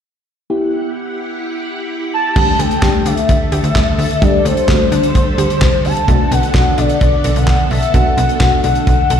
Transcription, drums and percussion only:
2.36 kick loud
2.36 crash loud
2.60 closed hi-hat medium
2.71 closed hi-hat soft
2.82 kick loud
2.82 snare loud
2.82 clap medium
3.06 closed hi-hat medium
3.17 closed hi-hat soft
3.29 kick loud
3.29 closed hi-hat medium
3.52 closed hi-hat medium
3.64 closed hi-hat medium
3.75 kick loud
3.75 snare loud
3.75 clap loud
3.99 open hi-hat medium
4.11 closed hi-hat medium
4.22 kick loud
4.22 closed hi-hat medium
4.46 closed hi-hat medium
4.57 closed hi-hat soft
4.68 kick loud
4.68 snare loud
4.68 clap medium
4.92 closed hi-hat medium
5.03 closed hi-hat medium
5.15 kick loud
5.15 closed hi-hat medium
5.38 closed hi-hat medium
5.50 closed hi-hat medium
5.61 kick loud
5.61 snare loud
5.61 clap loud
5.85 open hi-hat medium
5.97 closed hi-hat medium
6.08 kick loud
6.08 closed hi-hat medium
6.32 closed hi-hat medium
6.43 closed hi-hat soft
6.54 kick loud
6.54 snare loud
6.54 clap medium
6.78 closed hi-hat medium
6.89 closed hi-hat soft
7.01 kick loud
7.01 closed hi-hat medium
7.24 closed hi-hat medium
7.36 closed hi-hat medium
7.47 kick loud
7.47 snare loud
7.47 clap loud
7.71 open hi-hat medium
7.82 closed hi-hat medium
7.94 kick loud
7.94 closed hi-hat medium
8.18 closed hi-hat medium
8.29 closed hi-hat soft
8.40 kick loud
8.40 snare loud
8.40 clap medium
8.64 closed hi-hat medium
8.75 closed hi-hat soft
8.87 kick loud
8.87 closed hi-hat medium
9.10 closed hi-hat medium

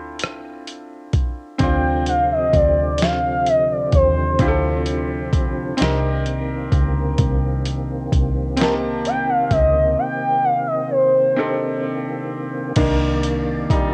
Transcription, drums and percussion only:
0.19 closed hi-hat medium
0.23 cross-stick loud
0.67 closed hi-hat soft
1.13 kick medium
1.13 closed hi-hat soft
1.59 kick loud
1.59 closed hi-hat medium
2.06 closed hi-hat medium
2.53 kick loud
2.53 closed hi-hat soft
2.98 closed hi-hat medium
3.02 snare loud
3.47 closed hi-hat soft
3.92 kick medium
3.92 closed hi-hat soft
4.39 kick loud
4.39 closed hi-hat medium
4.86 closed hi-hat medium
5.33 kick medium
5.33 closed hi-hat medium
5.78 closed hi-hat medium
5.82 snare loud
6.26 closed hi-hat soft
6.72 kick medium
6.72 closed hi-hat soft
7.18 kick loud
7.18 closed hi-hat medium
7.65 closed hi-hat medium
8.12 kick medium
8.12 closed hi-hat medium
8.57 closed hi-hat medium
8.61 snare loud
9.05 closed hi-hat soft
9.51 kick medium
9.51 closed hi-hat soft
12.76 kick loud
12.76 closed hi-hat medium
12.76 crash loud
13.23 closed hi-hat medium
13.70 kick medium
13.70 closed hi-hat medium

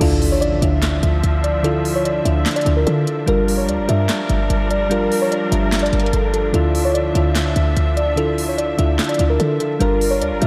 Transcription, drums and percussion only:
0.01 closed hi-hat medium
0.01 crash loud
0.22 open hi-hat medium
0.42 closed hi-hat medium
0.62 closed hi-hat loud
0.82 snare loud
0.82 clap medium
0.82 closed hi-hat medium
1.03 closed hi-hat medium
1.24 closed hi-hat medium
1.44 closed hi-hat medium
1.64 closed hi-hat medium
1.85 open hi-hat medium
2.05 closed hi-hat medium
2.25 closed hi-hat medium
2.46 snare loud
2.46 clap loud
2.46 closed hi-hat medium
2.51 closed hi-hat medium
2.56 closed hi-hat medium
2.61 closed hi-hat soft
2.66 closed hi-hat medium
2.87 closed hi-hat medium
3.07 closed hi-hat medium
3.28 closed hi-hat medium
3.48 open hi-hat medium
3.69 closed hi-hat medium
3.89 closed hi-hat medium
4.09 snare loud
4.09 clap loud
4.09 closed hi-hat medium
4.29 closed hi-hat medium
4.50 closed hi-hat medium
4.71 closed hi-hat medium
4.91 closed hi-hat medium
5.12 open hi-hat medium
5.32 closed hi-hat medium
5.52 closed hi-hat medium
5.72 snare loud
5.72 clap medium
5.72 closed hi-hat medium
5.79 closed hi-hat medium
5.86 closed hi-hat medium
5.93 closed hi-hat medium
6.00 closed hi-hat medium
6.06 closed hi-hat medium
6.13 closed hi-hat medium
6.34 closed hi-hat medium
6.54 closed hi-hat medium
6.75 open hi-hat medium
6.95 closed hi-hat medium
7.15 closed hi-hat medium
7.35 snare loud
7.35 clap loud
7.35 closed hi-hat medium
7.56 closed hi-hat medium
7.77 closed hi-hat medium
7.97 closed hi-hat medium
8.17 closed hi-hat medium
8.38 open hi-hat medium
8.58 closed hi-hat medium
8.79 closed hi-hat medium
8.99 snare loud
8.99 clap loud
8.99 closed hi-hat medium
9.04 closed hi-hat medium
9.09 closed hi-hat medium
9.14 closed hi-hat soft
9.19 closed hi-hat medium
9.40 closed hi-hat medium
9.60 closed hi-hat medium
9.81 closed hi-hat medium
10.01 open hi-hat medium
10.22 closed hi-hat medium
10.42 closed hi-hat medium

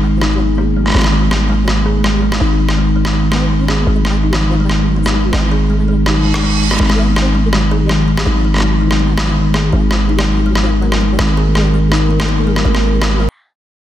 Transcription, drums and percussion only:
0.21 cross-stick soft
0.86 cross-stick soft
0.88 cross-stick soft
0.90 cross-stick soft
0.92 cross-stick soft
0.95 cross-stick soft
0.97 cross-stick soft
0.99 cross-stick soft
1.02 cross-stick soft
1.04 cross-stick soft
1.31 cross-stick medium
1.68 cross-stick soft
2.04 cross-stick soft
2.32 cross-stick medium
2.69 cross-stick soft
3.05 cross-stick medium
3.32 cross-stick medium
3.68 cross-stick soft
4.05 cross-stick soft
4.33 cross-stick medium
4.70 cross-stick soft
5.06 cross-stick medium
5.33 cross-stick medium
6.06 cross-stick medium
6.34 cross-stick medium
6.71 cross-stick soft
6.74 cross-stick soft
6.77 cross-stick soft
6.80 cross-stick soft
6.83 cross-stick soft
6.86 cross-stick soft
6.90 cross-stick medium
7.16 cross-stick medium
7.53 cross-stick medium
7.89 cross-stick medium
8.17 cross-stick medium
8.54 cross-stick soft
8.56 cross-stick soft
8.58 cross-stick soft
8.60 cross-stick soft
8.91 cross-stick medium
9.18 cross-stick medium
9.54 cross-stick medium
9.91 cross-stick soft
10.19 cross-stick medium
10.55 cross-stick soft
10.92 cross-stick soft
11.19 cross-stick medium
11.55 cross-stick soft
11.92 cross-stick soft
12.20 cross-stick medium
12.56 cross-stick soft
12.75 cross-stick soft
13.02 cross-stick medium

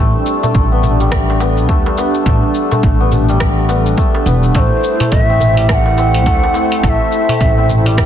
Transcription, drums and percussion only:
0.26 cabasa medium
0.43 darbuka ka medium
0.43 darbuka dum medium
0.43 cabasa soft
0.55 kick loud
0.55 darbuka ka medium
0.55 cabasa soft
0.83 darbuka dum medium
0.83 cabasa medium
1.00 cabasa soft
1.12 kick loud
1.12 cross-stick medium
1.12 cabasa soft
1.30 darbuka tek medium
1.40 darbuka tek medium
1.40 cabasa medium
1.57 cabasa soft
1.69 kick loud
1.69 cabasa soft
1.86 darbuka tek medium
1.98 darbuka tek medium
1.98 cabasa medium
2.15 cabasa soft
2.26 kick loud
2.26 cabasa soft
2.43 darbuka tek soft
2.55 cabasa medium
2.71 darbuka ka medium
2.71 darbuka tek medium
2.71 darbuka dum medium
2.71 cabasa soft
2.83 kick loud
2.83 darbuka ka medium
2.83 cabasa soft
3.12 darbuka dum medium
3.12 cabasa medium
3.29 darbuka tek medium
3.29 cabasa soft
3.40 kick loud
3.40 cross-stick medium
3.40 cabasa soft
3.69 darbuka tek medium
3.69 cabasa medium
3.86 cabasa soft
3.98 kick loud
3.98 cabasa soft
4.15 darbuka tek medium
4.26 cabasa medium
4.43 cabasa soft
4.55 kick loud
4.55 open hi-hat soft
4.55 cabasa soft
4.84 cabasa medium
5.00 open hi-hat medium
5.00 darbuka ka medium
5.00 darbuka dum medium
5.00 cabasa soft
5.12 kick loud
5.12 open hi-hat soft
5.12 darbuka ka medium
5.12 cabasa soft
5.40 darbuka dum medium
5.40 cabasa medium
5.57 open hi-hat medium
5.57 cabasa soft
5.69 kick loud
5.69 cross-stick medium
5.69 open hi-hat soft
5.69 cabasa soft
5.86 darbuka tek medium
5.98 darbuka tek medium
5.98 cabasa medium
6.14 open hi-hat medium
6.14 cabasa soft
6.26 kick loud
6.26 open hi-hat soft
6.26 cabasa soft
6.43 darbuka tek medium
6.54 darbuka tek medium
6.54 cabasa medium
6.72 open hi-hat soft
6.72 cabasa soft
6.84 kick loud
6.84 open hi-hat soft
6.84 cabasa soft
7.12 cabasa medium
7.29 open hi-hat medium
7.29 darbuka ka medium
7.29 darbuka tek medium
7.29 darbuka dum medium
7.29 cabasa soft
7.41 kick loud
7.41 open hi-hat soft
7.41 darbuka ka medium
7.41 cabasa soft
7.69 darbuka dum medium
7.69 cabasa medium
7.86 open hi-hat medium
7.86 darbuka tek medium
7.86 cabasa soft
7.98 kick medium
7.98 cross-stick medium
7.98 open hi-hat soft
7.98 cabasa soft

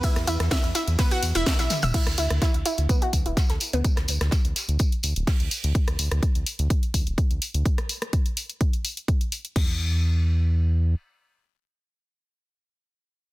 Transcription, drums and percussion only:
0.03 kick loud
0.03 closed hi-hat medium
0.03 ride medium
0.03 tambourine medium
0.16 cross-stick medium
0.16 snare soft
0.16 closed hi-hat soft
0.27 open hi-hat loud
0.27 tambourine medium
0.40 cross-stick medium
0.40 snare soft
0.40 closed hi-hat soft
0.51 kick loud
0.51 snare loud
0.51 closed hi-hat medium
0.51 ride medium
0.51 tambourine medium
0.64 closed hi-hat soft
0.75 snare soft
0.75 open hi-hat loud
0.75 tambourine medium
0.88 closed hi-hat soft
0.98 kick loud
0.98 snare loud
0.98 closed hi-hat medium
0.98 ride medium
0.98 tambourine medium
1.11 closed hi-hat soft
1.23 open hi-hat loud
1.23 tambourine medium
1.35 closed hi-hat soft
1.46 kick loud
1.46 snare loud
1.46 closed hi-hat medium
1.46 ride medium
1.46 tambourine medium
1.59 snare loud
1.59 closed hi-hat soft
1.59 tambourine medium
1.70 snare loud
1.70 open hi-hat loud
1.70 high tom medium
1.70 tambourine medium
1.82 snare loud
1.82 open hi-hat medium
1.82 mid tom medium
1.82 tambourine medium
1.94 kick loud
1.94 closed hi-hat medium
1.94 tambourine medium
1.94 crash medium
2.07 cross-stick medium
2.07 snare soft
2.07 closed hi-hat soft
2.18 open hi-hat loud
2.18 tambourine medium
2.30 cross-stick medium
2.30 closed hi-hat soft
2.42 kick loud
2.42 snare loud
2.42 closed hi-hat medium
2.42 tambourine medium
2.54 closed hi-hat soft
2.66 open hi-hat loud
2.66 tambourine medium
2.78 closed hi-hat soft
2.89 kick loud
2.89 closed hi-hat medium
2.89 tambourine medium
3.02 closed hi-hat soft
3.13 kick medium
3.13 open hi-hat loud
3.13 tambourine medium
3.26 closed hi-hat soft
3.37 kick loud
3.37 snare loud
3.37 closed hi-hat medium
3.37 tambourine medium
3.49 snare medium
3.49 closed hi-hat soft
3.60 open hi-hat medium
3.60 tambourine medium
3.73 closed hi-hat soft
3.84 kick loud
3.84 closed hi-hat medium
3.84 tambourine medium
3.96 cross-stick medium
3.96 snare soft
3.96 closed hi-hat soft
4.08 open hi-hat loud
4.08 tambourine medium
4.21 cross-stick medium
4.21 snare soft
4.21 closed hi-hat soft
4.31 kick loud
4.31 snare loud
4.31 closed hi-hat medium
4.31 tambourine medium
4.45 closed hi-hat soft
4.56 snare soft
4.56 open hi-hat loud
4.56 tambourine medium
4.69 closed hi-hat soft
4.79 kick loud
4.79 closed hi-hat medium
4.79 tambourine medium
4.92 closed hi-hat soft
5.03 open hi-hat loud
5.03 tambourine medium
5.16 closed hi-hat soft
5.27 kick loud
5.27 snare loud
5.27 closed hi-hat medium
5.27 open hi-hat medium
5.40 closed hi-hat soft
5.51 open hi-hat loud
5.51 tambourine medium
5.64 closed hi-hat soft
5.75 kick loud
5.75 closed hi-hat medium
5.88 cross-stick medium
5.88 closed hi-hat soft
5.99 open hi-hat loud
6.11 cross-stick medium
6.11 closed hi-hat soft
6.23 kick loud
6.23 closed hi-hat medium
6.35 closed hi-hat soft
6.46 open hi-hat loud
6.59 closed hi-hat soft
6.70 kick loud
6.70 closed hi-hat medium
6.83 closed hi-hat soft
6.94 kick medium
6.94 open hi-hat loud
7.07 closed hi-hat soft
7.18 kick loud
7.18 closed hi-hat medium
7.31 closed hi-hat soft
7.42 open hi-hat medium
7.54 closed hi-hat soft
7.66 kick loud
7.66 closed hi-hat medium
7.78 cross-stick medium
7.78 closed hi-hat soft
7.89 open hi-hat loud
8.02 cross-stick medium
8.02 closed hi-hat soft
8.13 kick loud
8.13 closed hi-hat medium
8.26 closed hi-hat soft
8.37 open hi-hat loud
8.50 closed hi-hat soft
8.61 kick loud
8.61 closed hi-hat medium
8.73 closed hi-hat soft
8.85 open hi-hat loud
8.97 closed hi-hat soft
9.08 kick loud
9.08 closed hi-hat medium
9.21 closed hi-hat soft
9.32 open hi-hat medium
9.45 closed hi-hat soft
9.56 kick loud
9.56 crash medium

